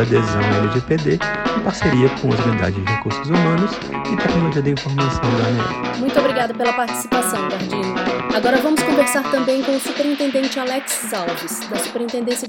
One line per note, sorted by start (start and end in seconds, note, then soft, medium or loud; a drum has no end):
0.03 0.36 E1 medium
0.03 kick loud
0.03 closed hi-hat medium
0.17 0.26 E3 medium
0.17 high conga medium
0.27 0.38 E3 medium
0.27 closed hi-hat medium
0.40 0.66 E1 loud
0.40 0.50 B3 medium
0.40 snare soft
0.51 0.63 E3 loud
0.51 snare loud
0.51 closed hi-hat medium
0.51 high conga medium
0.64 0.73 B1 medium
0.64 0.74 E3 medium
0.64 kick medium
0.75 kick medium
0.75 closed hi-hat medium
0.88 high conga medium
0.98 closed hi-hat medium
1.11 closed hi-hat soft
1.21 1.44 G#3 loud
1.21 closed hi-hat medium
1.21 high conga medium
1.21 low conga medium
1.34 kick medium
1.45 1.57 E3 loud
1.45 snare loud
1.45 closed hi-hat medium
1.58 1.67 E2 medium
1.58 high conga medium
1.69 open hi-hat medium
1.82 1.91 G#3 medium
1.93 2.26 C#2 medium
1.93 2.04 C#3 medium
1.93 kick loud
1.93 closed hi-hat medium
2.05 2.15 C#3 medium
2.05 snare soft
2.05 high conga medium
2.16 closed hi-hat medium
2.29 2.54 C#2 loud
2.29 snare soft
2.39 2.51 E3 loud
2.39 snare loud
2.39 closed hi-hat medium
2.39 high conga medium
2.52 2.62 G#1 medium
2.52 2.63 B3 medium
2.52 kick loud
2.63 kick medium
2.63 closed hi-hat medium
2.76 high conga medium
2.87 2.98 C#4 medium
2.87 closed hi-hat medium
3.10 3.22 C#3 medium
3.10 closed hi-hat medium
3.10 high conga medium
3.34 3.57 G#3 medium
3.34 snare loud
3.34 closed hi-hat medium
3.47 high conga loud
3.58 3.69 E3 medium
3.58 kick medium
3.58 closed hi-hat medium
3.71 snare soft
3.81 4.15 C#2 medium
3.81 kick loud
3.81 closed hi-hat medium
3.94 4.04 C#3 medium
3.94 high conga medium
4.05 4.16 C#3 medium
4.05 closed hi-hat medium
4.18 4.42 C#2 loud
4.18 4.27 G#3 medium
4.18 snare soft
4.28 4.40 C#3 loud
4.28 snare loud
4.28 closed hi-hat medium
4.28 high conga medium
4.41 4.50 G#1 medium
4.41 4.52 C#3 medium
4.41 kick medium
4.52 kick medium
4.52 closed hi-hat medium
4.65 high conga medium
4.77 closed hi-hat medium
4.89 closed hi-hat soft
4.99 5.22 E3 loud
4.99 closed hi-hat medium
4.99 high conga medium
4.99 low conga medium
5.12 kick medium
5.23 5.35 C#3 loud
5.23 snare medium
5.23 closed hi-hat medium
5.29 snare medium
5.29 closed hi-hat medium
5.36 snare medium
5.36 closed hi-hat medium
5.36 high conga medium
5.41 snare medium
5.41 closed hi-hat medium
5.47 open hi-hat medium
5.60 5.69 F#3 medium
5.70 6.03 B1 loud
5.70 5.82 B2 loud
5.70 kick loud
5.70 closed hi-hat medium
5.83 5.93 B2 loud
5.83 snare soft
5.83 high conga medium
5.93 closed hi-hat medium
6.07 6.32 B1 loud
6.07 snare soft
6.17 6.29 D3 loud
6.17 snare loud
6.17 closed hi-hat medium
6.17 high conga medium
6.30 6.39 F#1 medium
6.30 6.41 A3 medium
6.30 kick medium
6.41 kick medium
6.41 closed hi-hat medium
6.55 high conga medium
6.65 6.76 B3 medium
6.65 closed hi-hat medium
6.88 7.00 B2 medium
6.88 closed hi-hat medium
6.88 high conga medium
7.12 7.35 F#3 medium
7.12 snare loud
7.12 closed hi-hat medium
7.26 high conga medium
7.35 7.47 D3 loud
7.35 kick medium
7.35 closed hi-hat medium
7.49 snare soft
7.60 7.93 B1 medium
7.60 kick medium
7.60 closed hi-hat medium
7.72 7.82 B2 medium
7.72 high conga medium
7.72 low conga medium
7.83 7.94 B2 medium
7.83 closed hi-hat medium
7.95 8.21 B1 loud
7.95 8.05 F#3 medium
7.95 snare soft
8.06 8.18 B2 loud
8.06 snare loud
8.06 closed hi-hat medium
8.06 high conga medium
8.20 8.29 F#1 medium
8.20 8.30 B2 loud
8.20 kick loud
8.30 snare medium
8.30 closed hi-hat medium
8.43 snare medium
8.43 closed hi-hat medium
8.43 high conga medium
8.55 snare loud
8.55 closed hi-hat medium
8.67 closed hi-hat soft
8.78 8.90 B3 loud
8.78 snare loud
8.78 closed hi-hat medium
8.78 high conga medium
8.78 low conga medium
8.89 9.00 B2 medium
8.89 snare loud
8.89 closed hi-hat medium
9.01 9.13 B3 loud
9.14 high conga medium
9.24 9.32 D3 medium
9.24 open hi-hat medium
9.37 9.43 E3 medium
9.48 closed hi-hat medium
9.48 downlifter medium
9.61 snare soft
9.61 high conga medium
9.73 closed hi-hat medium
9.85 snare soft
9.96 closed hi-hat medium
9.96 high conga medium
10.20 closed hi-hat medium
10.33 high conga medium
10.43 closed hi-hat medium
10.67 closed hi-hat medium
10.67 high conga medium
10.90 closed hi-hat medium
11.03 high conga medium
11.14 closed hi-hat medium
11.27 snare soft
11.37 closed hi-hat medium
11.50 high conga medium
11.61 closed hi-hat medium
11.74 snare soft
11.84 closed hi-hat medium
11.84 high conga medium
12.08 closed hi-hat medium
12.21 high conga medium
12.31 closed hi-hat medium